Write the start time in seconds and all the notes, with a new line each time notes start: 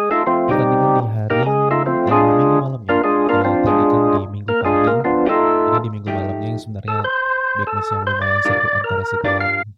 0.11 A3 D#4 F4 A4
0.26 F3 A3 C4 F4
0.48 C3 G3 A#3 C4 D#4 G4
1.30 A#3 D#4 G4 A#4
1.46 G#3 G#4
1.71 A3 D#4 F4 A4
1.86 F3 A3 C4 F4
2.07 A#2 G#3 C4 D4
2.11 G#3 D4 F4 G#4
2.88 A#3 D4 F4 A#4
3.04 G#3 D4 F4 G#4
3.29 A#3 D4 F4 A#4
3.44 F3 C4 D4 F4
3.67 B2 F3 G#3 D4 F4 G#4
4.48 A#3 A#4
4.64 G#3 D4 F4 G#4
4.87 A#3 A#4
5.04 F3 B3 D4 F4
5.25 F3 A3 D#4 G4 A4
5.29 A3 F4
6.07 F3 A3 D#4 G4
6.88 A4
7.04 C5
7.67 A4
8.07 C5
8.22 D5
8.45 G3 D4 F4 A#4
8.84 A#4
9.24 G3 D4 F4 A#4 D5
9.40 F5